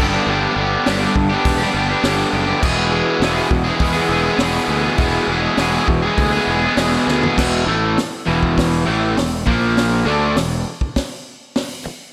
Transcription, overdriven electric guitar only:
0.00 0.26 G2 medium
0.00 0.27 D3 medium
0.00 0.16 G3 loud
0.00 0.15 B3 medium
0.00 0.13 D4 loud
0.00 0.11 G4 medium
0.12 0.30 B3 medium
0.12 0.30 D4 medium
0.12 0.32 G4 medium
0.17 0.28 G3 medium
0.27 0.84 G2 medium
0.27 0.85 D3 medium
0.27 0.54 G3 medium
0.27 0.58 B3 loud
0.27 0.58 D4 loud
0.33 0.60 G4 medium
0.56 0.86 G3 medium
0.56 0.88 B3 medium
0.56 0.88 D4 medium
0.61 0.89 G4 medium
0.85 1.30 G2 medium
0.85 1.31 D3 medium
0.85 1.04 G3 loud
0.85 1.03 B3 loud
0.90 1.01 D4 loud
0.90 0.99 G4 loud
1.00 1.15 B3 medium
1.00 1.15 D4 medium
1.00 1.15 G4 medium
1.05 1.14 G3 medium
1.16 muted overdriven electric guitar stroke soft
1.29 1.61 B3 medium
1.29 1.59 D4 medium
1.29 1.57 G4 medium
1.34 1.62 G3 medium
1.58 1.75 B3 medium
1.58 1.76 D4 medium
1.58 1.77 G4 medium
1.63 1.72 G3 medium
1.73 1.92 G3 medium
1.73 1.91 B3 medium
1.73 1.89 D4 medium
1.78 1.87 G4 loud
1.89 2.06 B3 medium
1.89 2.06 D4 medium
1.89 2.07 G4 medium
1.93 2.04 G3 medium
2.03 2.59 G2 loud
2.03 2.61 D3 loud
2.03 2.30 G3 loud
2.03 2.32 B3 loud
2.08 2.33 D4 loud
2.08 2.34 G4 loud
2.31 2.51 G3 medium
2.31 2.50 B3 medium
2.31 2.48 D4 medium
2.35 2.46 G4 medium
2.47 2.63 B3 medium
2.47 2.61 D4 medium
2.47 2.61 G4 medium
2.52 2.62 G3 medium
2.60 3.19 E2 loud
2.60 3.19 B2 loud
2.60 2.90 E3 loud
2.60 2.91 G#3 loud
2.64 2.93 B3 medium
2.64 2.95 G#4 loud
2.90 3.22 E3 medium
2.90 3.23 G#3 medium
2.90 3.24 B3 medium
2.95 3.24 G#4 medium
3.20 4.37 E2 medium
3.20 3.66 B2 loud
3.20 3.38 E3 loud
3.20 3.37 G#3 loud
3.24 3.35 B3 loud
3.24 3.33 G#4 loud
3.33 3.50 G#3 medium
3.33 3.50 B3 medium
3.33 3.50 G#4 medium
3.39 3.50 E3 medium
3.50 muted overdriven electric guitar stroke soft
3.64 3.96 G#3 medium
3.64 3.94 B3 medium
3.64 3.92 G#4 medium
3.69 3.97 E3 medium
3.93 4.10 G#3 medium
3.93 4.11 B3 medium
3.93 4.13 G#4 medium
3.98 4.08 E3 medium
4.08 4.27 E3 medium
4.08 4.25 G#3 medium
4.08 4.24 B3 medium
4.13 4.22 G#4 medium
4.23 4.41 G#3 medium
4.23 4.41 B3 medium
4.23 4.42 G#4 medium
4.27 4.39 E3 medium
4.37 4.96 E2 loud
4.37 4.96 B2 loud
4.37 4.67 E3 loud
4.37 4.69 G#3 loud
4.42 4.71 B3 loud
4.42 4.72 G#4 loud
4.67 4.86 E3 medium
4.67 4.86 G#3 medium
4.71 4.84 B3 medium
4.71 4.82 G#4 medium
4.83 4.99 G#3 medium
4.83 4.99 B3 medium
4.83 5.00 G#4 medium
4.87 4.97 E3 medium
4.96 5.56 E2 loud
4.96 5.57 B2 medium
4.96 5.26 E3 medium
4.96 5.28 G#3 medium
5.01 5.30 B3 loud
5.01 5.31 G#4 loud
5.27 5.58 E3 medium
5.27 5.59 G#3 medium
5.27 5.60 B3 medium
5.32 5.61 G#4 medium
5.57 6.03 E2 loud
5.57 6.03 B2 loud
5.57 5.75 E3 loud
5.57 5.74 G#3 loud
5.57 5.72 B3 loud
5.62 5.70 G#4 loud
5.71 5.87 G#3 medium
5.71 5.88 B3 medium
5.71 5.87 G#4 medium
5.77 5.87 E3 medium
5.88 muted overdriven electric guitar stroke soft
6.02 6.34 G#3 medium
6.02 6.33 B3 medium
6.02 6.31 G#4 medium
6.07 6.36 E3 medium
6.32 6.47 G#3 medium
6.32 6.48 B3 medium
6.32 6.50 G#4 medium
6.37 6.45 E3 medium
6.46 6.65 E3 medium
6.46 6.63 G#3 medium
6.46 6.61 B3 medium
6.51 6.60 G#4 medium
6.61 6.78 G#3 medium
6.61 6.78 B3 medium
6.61 6.79 G#4 medium
6.66 6.77 E3 medium
6.76 7.35 E2 loud
6.76 7.35 B2 loud
6.76 7.05 E3 loud
6.76 7.07 G#3 loud
6.76 7.08 B3 medium
6.81 7.10 G#4 loud
7.06 7.25 E3 medium
7.06 7.23 G#3 medium
7.06 7.22 B3 medium
7.11 7.20 G#4 medium
7.21 7.37 G#3 medium
7.21 7.36 B3 medium
7.21 7.35 G#4 medium
7.26 7.37 E3 medium
7.36 7.66 E2 loud
7.36 7.66 B2 loud
7.36 7.66 E3 loud
7.66 7.96 A2 medium
7.66 7.96 E3 loud
7.66 7.97 A3 loud
7.98 muted overdriven electric guitar stroke medium
8.26 8.86 E2 medium
8.26 8.85 B2 loud
8.26 8.85 E3 medium
8.86 9.15 A2 loud
8.86 9.16 E3 loud
8.86 9.17 A3 medium
9.17 9.41 E2 medium
9.17 9.41 B2 medium
9.46 10.05 A#2 medium
9.46 10.06 F3 loud
9.46 10.06 A#3 loud
10.05 10.35 D3 loud
10.05 10.35 A3 loud
10.05 10.36 D4 loud
10.36 10.60 E2 medium
10.36 10.60 B2 medium
11.86 muted overdriven electric guitar stroke medium

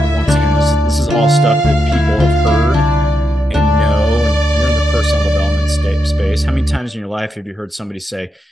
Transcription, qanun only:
0.00 1.16 E4 medium
0.00 0.18 G4 medium
0.28 1.78 D4 medium
1.10 1.98 F4 medium
1.92 2.26 E4 medium
2.20 2.53 F4 medium
2.47 3.86 E4 medium
2.74 3.54 D4 medium
3.54 7.46 D4 medium

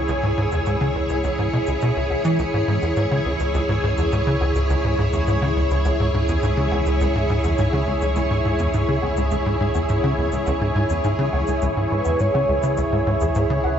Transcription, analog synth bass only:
0.09 0.15 C#2 medium
0.23 0.33 G#2 medium
0.38 0.48 G#2 medium
0.52 0.62 E2 medium
0.67 0.77 G#2 medium
0.81 0.91 C#3 medium
0.95 1.05 C#2 medium
1.10 1.23 C#2 medium
1.24 1.30 C#2 medium
1.39 1.49 G#2 medium
1.53 1.59 B2 medium
1.68 1.78 C#2 medium
1.82 1.92 B2 medium
1.96 2.10 C#2 medium
2.11 2.17 C#2 medium
2.25 2.38 E3 medium
2.39 2.45 C#2 medium
2.54 2.64 G#2 medium
2.68 2.78 G#2 medium
2.82 2.93 E2 medium
2.97 3.07 G#2 medium
3.11 3.22 C#3 medium
3.26 3.36 C#2 medium
3.40 3.54 C#2 medium
3.54 3.61 C#2 medium
3.69 3.79 G#2 medium
3.84 3.94 G#2 medium
3.98 4.08 E2 medium
4.13 4.23 G#2 medium
4.27 4.37 C#3 medium
4.41 4.51 C#2 medium
4.55 4.69 C#2 medium
4.70 4.76 C#2 medium
4.84 4.95 G#2 medium
4.99 5.09 G#2 medium
5.13 5.23 E2 medium
5.28 5.38 G#2 medium
5.42 5.52 C#3 medium
5.56 5.67 C#2 medium
5.71 5.85 C#2 medium
5.85 5.91 C#2 medium
6.00 6.10 G#2 medium
6.14 6.24 G#2 medium
6.29 6.39 E2 medium
6.43 6.53 G#2 medium
6.57 6.68 C#3 medium
6.72 6.82 C#2 medium
6.86 7.00 C#2 medium
7.01 7.07 C#2 loud
7.15 7.26 G#2 medium
7.30 7.40 G#2 medium
7.44 7.54 E2 medium
7.59 7.69 G#2 medium
7.73 7.83 C#3 medium
7.87 7.97 C#2 medium
8.02 8.15 C#2 medium
8.16 8.22 C#2 medium
8.30 8.41 G#2 medium
8.45 8.55 G#2 medium
8.60 8.70 E2 medium
8.74 8.84 G#2 medium
8.88 8.99 C#3 medium
9.03 9.13 C#2 medium
9.17 9.31 C#2 medium
9.32 9.38 C#2 loud
9.46 9.56 G#2 medium
9.60 9.71 G#2 medium
9.75 9.85 E2 medium
9.90 10.00 G#2 medium
10.04 10.14 C#3 medium
10.18 10.28 C#2 medium
10.33 10.46 C#2 medium
10.47 10.53 C#2 medium
10.61 10.72 G#2 medium
10.76 10.86 G#2 medium
10.90 11.00 E2 medium
11.04 11.15 G#2 medium
11.19 11.29 C#3 medium
11.33 11.44 C#2 medium
11.48 11.62 C#2 medium
11.62 11.68 C#2 medium
11.77 11.87 G#2 medium
11.92 12.02 G#2 medium
12.06 12.16 E2 medium
12.20 12.30 G#2 medium
12.35 12.45 C#3 medium
12.49 12.59 C#2 medium
12.63 12.77 C#3 medium
12.78 12.84 C#2 medium
12.92 13.02 G#2 medium
13.07 13.17 G#2 medium
13.21 13.31 E2 medium
13.36 13.46 G#2 medium
13.50 13.60 C#3 medium
13.64 13.75 C#2 medium

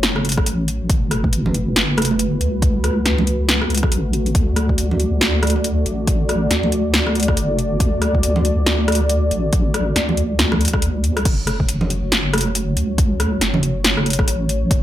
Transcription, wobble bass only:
0.00 0.45 F#1 loud
0.46 0.88 A1 medium
0.90 1.74 F#1 loud
1.76 2.39 F#1 medium
2.41 3.04 C#2 medium
3.05 3.90 C#2 medium
3.92 4.33 A1 loud
4.35 5.20 D2 medium
5.21 5.84 D2 medium
5.86 6.49 A1 medium
6.51 7.36 D2 medium
7.37 7.79 F#1 medium
7.80 8.65 D2 loud
8.66 9.30 D2 loud
9.31 9.95 A1 medium
9.96 11.24 D2 loud
11.25 12.10 F#1 medium
12.12 12.75 F#1 medium
12.76 13.40 C#2 medium
13.41 14.26 F#1 loud
14.28 14.69 A1 loud
14.71 14.83 F#1 loud

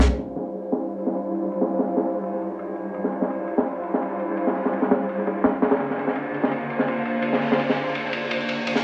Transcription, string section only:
0.09 2.93 G3 medium
0.09 2.93 D4 medium
0.09 2.93 E4 medium
0.09 2.93 F4 medium
0.09 2.93 C5 medium
2.94 5.78 G3 medium
2.94 5.78 D4 medium
2.94 5.78 E4 medium
2.94 5.78 F4 medium
2.94 5.78 C5 loud
5.80 8.64 D3 medium
5.80 8.64 A#3 medium
5.80 8.64 D4 medium
5.80 8.64 F4 medium
5.80 8.64 C5 loud
8.66 8.84 D3 medium
8.66 8.84 A#3 medium
8.66 8.84 D4 medium
8.66 8.84 F4 medium
8.66 8.84 C5 loud

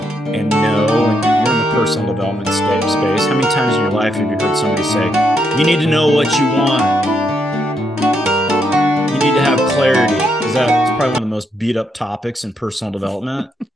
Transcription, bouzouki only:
0.02 0.09 G4 soft
0.10 0.17 G4 soft
0.51 0.85 A4 medium
0.88 1.22 G4 medium
1.23 1.45 F#4 medium
1.46 1.92 A#4 loud
2.46 2.80 A4 loud
2.82 3.15 G4 medium
3.18 3.40 A4 medium
3.42 3.87 A#4 loud
4.40 4.76 A4 medium
4.77 5.13 G4 medium
5.14 5.35 F#4 medium
5.37 5.43 A#4 medium
5.44 5.50 A#4 medium
5.51 5.56 A#4 medium
5.57 5.63 A#4 medium
5.64 5.71 A#4 medium
5.72 5.78 A#4 medium
6.25 6.32 A#4 medium
6.33 6.66 A4 loud
6.67 6.78 G4 medium
6.79 7.02 F#4 medium
7.03 7.72 G4 medium
7.98 8.01 G4 medium
8.02 8.13 F#4 medium
8.13 8.24 G4 medium
8.26 8.48 A#4 loud
8.50 8.60 A4 medium
8.62 8.72 G4 medium
8.72 9.06 F#4 medium
9.08 9.19 G4 medium
9.21 9.45 A4 loud
9.45 9.57 A#4 medium
9.58 9.68 C5 medium
9.70 9.91 D5 loud
9.94 10.05 F#4 medium
10.08 10.18 G4 medium
10.20 10.40 A#4 loud
10.42 10.53 A4 loud
10.55 10.66 G4 medium
10.68 11.00 F#4 medium
11.01 11.12 G4 medium
11.15 11.18 A4 loud

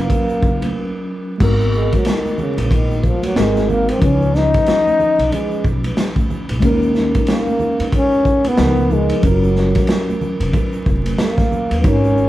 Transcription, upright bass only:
0.42 0.68 F#1 medium
1.40 1.92 G#1 loud
2.57 3.09 A#1 medium
3.36 3.88 G#1 loud
4.02 4.53 C#2 loud
5.19 5.29 B1 medium
5.64 5.90 B1 medium
6.49 6.62 A#1 medium
6.62 7.14 D#2 loud
7.79 8.31 F2 medium
8.58 9.10 C#2 loud
9.23 9.75 F#1 loud
10.40 10.51 F1 medium
10.86 11.12 F1 medium
11.71 11.81 D#2 medium
11.84 12.28 G#1 loud

